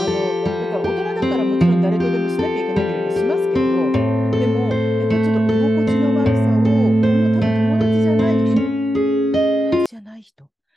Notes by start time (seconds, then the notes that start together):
Already playing: F3 G4
0.07 A4
0.45 G3
0.84 G4
1.22 C4
1.61 F3
2.00 G4
2.39 A4
2.76 G3
3.16 G4
3.55 C4
3.94 A2
4.33 A4
4.71 C5
5.10 A3
5.49 A4
5.87 C4
6.26 A2
6.65 A4
7.03 C5
7.41 A3
7.81 A4
8.19 C4
8.56 C#4
8.95 G#4
9.34 D#5
9.72 F4